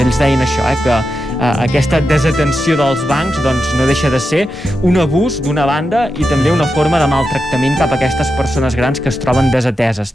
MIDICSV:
0, 0, Header, 1, 5, 480
1, 0, Start_track
1, 0, Tempo, 519031
1, 1428, Time_signature, 3, 2, 24, 8
1, 8814, End_track
2, 0, Start_track
2, 0, Title_t, "Harmonica"
2, 0, Program_c, 0, 22
2, 23, Note_on_c, 0, 69, 100
2, 1408, Note_off_c, 0, 69, 0
2, 1929, Note_on_c, 0, 76, 84
2, 2042, Note_on_c, 0, 74, 83
2, 2056, Note_off_c, 0, 76, 0
2, 2147, Note_off_c, 0, 74, 0
2, 2159, Note_on_c, 0, 76, 84
2, 2260, Note_off_c, 0, 76, 0
2, 2266, Note_on_c, 0, 76, 84
2, 2368, Note_off_c, 0, 76, 0
2, 2374, Note_on_c, 0, 74, 85
2, 2501, Note_on_c, 0, 76, 79
2, 2514, Note_off_c, 0, 74, 0
2, 2615, Note_off_c, 0, 76, 0
2, 2633, Note_on_c, 0, 76, 76
2, 2773, Note_on_c, 0, 74, 71
2, 2787, Note_off_c, 0, 76, 0
2, 2870, Note_off_c, 0, 74, 0
2, 2876, Note_on_c, 0, 76, 92
2, 3118, Note_on_c, 0, 74, 100
2, 3132, Note_off_c, 0, 76, 0
2, 4043, Note_off_c, 0, 74, 0
2, 5758, Note_on_c, 0, 74, 93
2, 6087, Note_off_c, 0, 74, 0
2, 6120, Note_on_c, 0, 78, 84
2, 6225, Note_off_c, 0, 78, 0
2, 6233, Note_on_c, 0, 79, 96
2, 6598, Note_on_c, 0, 83, 92
2, 6612, Note_off_c, 0, 79, 0
2, 6716, Note_on_c, 0, 81, 91
2, 6730, Note_off_c, 0, 83, 0
2, 7191, Note_on_c, 0, 79, 96
2, 7205, Note_off_c, 0, 81, 0
2, 7909, Note_off_c, 0, 79, 0
2, 8627, Note_on_c, 0, 79, 97
2, 8814, Note_off_c, 0, 79, 0
2, 8814, End_track
3, 0, Start_track
3, 0, Title_t, "Steel-string acoustic guitar"
3, 0, Program_c, 1, 25
3, 0, Note_on_c, 1, 38, 68
3, 0, Note_on_c, 1, 50, 55
3, 0, Note_on_c, 1, 57, 54
3, 0, Note_on_c, 1, 62, 55
3, 6, Note_on_c, 1, 66, 61
3, 223, Note_off_c, 1, 66, 0
3, 235, Note_on_c, 1, 66, 58
3, 460, Note_off_c, 1, 50, 0
3, 471, Note_on_c, 1, 50, 68
3, 713, Note_off_c, 1, 57, 0
3, 722, Note_on_c, 1, 57, 60
3, 949, Note_on_c, 1, 45, 61
3, 1185, Note_off_c, 1, 45, 0
3, 1189, Note_on_c, 1, 47, 72
3, 1402, Note_off_c, 1, 66, 0
3, 1405, Note_off_c, 1, 62, 0
3, 1406, Note_off_c, 1, 57, 0
3, 1424, Note_off_c, 1, 47, 0
3, 1425, Note_off_c, 1, 38, 0
3, 1428, Note_on_c, 1, 48, 67
3, 1429, Note_off_c, 1, 50, 0
3, 1431, Note_on_c, 1, 57, 60
3, 1551, Note_off_c, 1, 57, 0
3, 1551, Note_on_c, 1, 60, 57
3, 1679, Note_on_c, 1, 62, 65
3, 1794, Note_off_c, 1, 62, 0
3, 1794, Note_on_c, 1, 64, 50
3, 1908, Note_off_c, 1, 48, 0
3, 1916, Note_on_c, 1, 52, 61
3, 2163, Note_on_c, 1, 55, 64
3, 2385, Note_on_c, 1, 43, 64
3, 2837, Note_off_c, 1, 43, 0
3, 2842, Note_off_c, 1, 52, 0
3, 2864, Note_on_c, 1, 38, 68
3, 2868, Note_off_c, 1, 60, 0
3, 2870, Note_off_c, 1, 64, 0
3, 2874, Note_on_c, 1, 62, 58
3, 2875, Note_off_c, 1, 55, 0
3, 3113, Note_on_c, 1, 66, 62
3, 3345, Note_on_c, 1, 50, 65
3, 3591, Note_on_c, 1, 57, 62
3, 3821, Note_off_c, 1, 38, 0
3, 3825, Note_on_c, 1, 40, 64
3, 4062, Note_off_c, 1, 40, 0
3, 4066, Note_on_c, 1, 42, 72
3, 4280, Note_off_c, 1, 57, 0
3, 4280, Note_off_c, 1, 66, 0
3, 4300, Note_off_c, 1, 42, 0
3, 4304, Note_on_c, 1, 43, 75
3, 4306, Note_off_c, 1, 62, 0
3, 4310, Note_on_c, 1, 62, 59
3, 4550, Note_on_c, 1, 67, 66
3, 4771, Note_off_c, 1, 50, 0
3, 4782, Note_on_c, 1, 50, 71
3, 5022, Note_on_c, 1, 59, 63
3, 5262, Note_off_c, 1, 50, 0
3, 5273, Note_on_c, 1, 50, 66
3, 5715, Note_off_c, 1, 59, 0
3, 5716, Note_off_c, 1, 43, 0
3, 5719, Note_off_c, 1, 62, 0
3, 5719, Note_off_c, 1, 67, 0
3, 5721, Note_off_c, 1, 50, 0
3, 5747, Note_on_c, 1, 38, 72
3, 5756, Note_on_c, 1, 50, 59
3, 5761, Note_on_c, 1, 55, 58
3, 5766, Note_on_c, 1, 57, 59
3, 5774, Note_on_c, 1, 67, 64
3, 5995, Note_off_c, 1, 57, 0
3, 5998, Note_on_c, 1, 57, 55
3, 6224, Note_off_c, 1, 50, 0
3, 6228, Note_on_c, 1, 50, 69
3, 6470, Note_off_c, 1, 67, 0
3, 6474, Note_on_c, 1, 67, 76
3, 6692, Note_off_c, 1, 50, 0
3, 6703, Note_on_c, 1, 50, 69
3, 6946, Note_off_c, 1, 57, 0
3, 6957, Note_on_c, 1, 57, 65
3, 7183, Note_off_c, 1, 38, 0
3, 7194, Note_on_c, 1, 38, 73
3, 7196, Note_off_c, 1, 67, 0
3, 7200, Note_on_c, 1, 67, 71
3, 7424, Note_off_c, 1, 57, 0
3, 7435, Note_on_c, 1, 57, 65
3, 7656, Note_off_c, 1, 50, 0
3, 7667, Note_on_c, 1, 50, 69
3, 7906, Note_off_c, 1, 67, 0
3, 7910, Note_on_c, 1, 67, 72
3, 8138, Note_off_c, 1, 50, 0
3, 8149, Note_on_c, 1, 50, 63
3, 8379, Note_off_c, 1, 57, 0
3, 8390, Note_on_c, 1, 57, 65
3, 8614, Note_off_c, 1, 38, 0
3, 8618, Note_on_c, 1, 43, 73
3, 8623, Note_off_c, 1, 67, 0
3, 8627, Note_on_c, 1, 67, 63
3, 8629, Note_off_c, 1, 57, 0
3, 8814, Note_off_c, 1, 43, 0
3, 8814, Note_off_c, 1, 50, 0
3, 8814, Note_off_c, 1, 55, 0
3, 8814, Note_off_c, 1, 67, 0
3, 8814, End_track
4, 0, Start_track
4, 0, Title_t, "Upright bass"
4, 0, Program_c, 2, 32
4, 0, Note_on_c, 2, 38, 85
4, 908, Note_off_c, 2, 38, 0
4, 1423, Note_on_c, 2, 36, 86
4, 2347, Note_off_c, 2, 36, 0
4, 2866, Note_on_c, 2, 38, 93
4, 3789, Note_off_c, 2, 38, 0
4, 4297, Note_on_c, 2, 31, 93
4, 5224, Note_off_c, 2, 31, 0
4, 5747, Note_on_c, 2, 38, 95
4, 6670, Note_off_c, 2, 38, 0
4, 7187, Note_on_c, 2, 38, 102
4, 8110, Note_off_c, 2, 38, 0
4, 8623, Note_on_c, 2, 31, 91
4, 8814, Note_off_c, 2, 31, 0
4, 8814, End_track
5, 0, Start_track
5, 0, Title_t, "Drums"
5, 706, Note_on_c, 9, 82, 81
5, 799, Note_off_c, 9, 82, 0
5, 835, Note_on_c, 9, 82, 28
5, 927, Note_off_c, 9, 82, 0
5, 1188, Note_on_c, 9, 82, 29
5, 1281, Note_off_c, 9, 82, 0
5, 1418, Note_on_c, 9, 82, 94
5, 1510, Note_off_c, 9, 82, 0
5, 2137, Note_on_c, 9, 82, 88
5, 2229, Note_off_c, 9, 82, 0
5, 2263, Note_on_c, 9, 82, 28
5, 2356, Note_off_c, 9, 82, 0
5, 2628, Note_on_c, 9, 82, 29
5, 2721, Note_off_c, 9, 82, 0
5, 2862, Note_on_c, 9, 82, 99
5, 2955, Note_off_c, 9, 82, 0
5, 3587, Note_on_c, 9, 82, 106
5, 3679, Note_off_c, 9, 82, 0
5, 3699, Note_on_c, 9, 82, 32
5, 3791, Note_off_c, 9, 82, 0
5, 4065, Note_on_c, 9, 82, 31
5, 4158, Note_off_c, 9, 82, 0
5, 4309, Note_on_c, 9, 82, 104
5, 4402, Note_off_c, 9, 82, 0
5, 4785, Note_on_c, 9, 82, 33
5, 4877, Note_off_c, 9, 82, 0
5, 5025, Note_on_c, 9, 82, 94
5, 5118, Note_off_c, 9, 82, 0
5, 5143, Note_on_c, 9, 82, 33
5, 5235, Note_off_c, 9, 82, 0
5, 5756, Note_on_c, 9, 82, 87
5, 5848, Note_off_c, 9, 82, 0
5, 5989, Note_on_c, 9, 82, 28
5, 6082, Note_off_c, 9, 82, 0
5, 6237, Note_on_c, 9, 82, 31
5, 6329, Note_off_c, 9, 82, 0
5, 6470, Note_on_c, 9, 82, 89
5, 6563, Note_off_c, 9, 82, 0
5, 6709, Note_on_c, 9, 82, 34
5, 6801, Note_off_c, 9, 82, 0
5, 7185, Note_on_c, 9, 82, 102
5, 7278, Note_off_c, 9, 82, 0
5, 7428, Note_on_c, 9, 82, 29
5, 7520, Note_off_c, 9, 82, 0
5, 7671, Note_on_c, 9, 82, 32
5, 7763, Note_off_c, 9, 82, 0
5, 7903, Note_on_c, 9, 82, 88
5, 7996, Note_off_c, 9, 82, 0
5, 8153, Note_on_c, 9, 82, 31
5, 8245, Note_off_c, 9, 82, 0
5, 8627, Note_on_c, 9, 82, 87
5, 8719, Note_off_c, 9, 82, 0
5, 8814, End_track
0, 0, End_of_file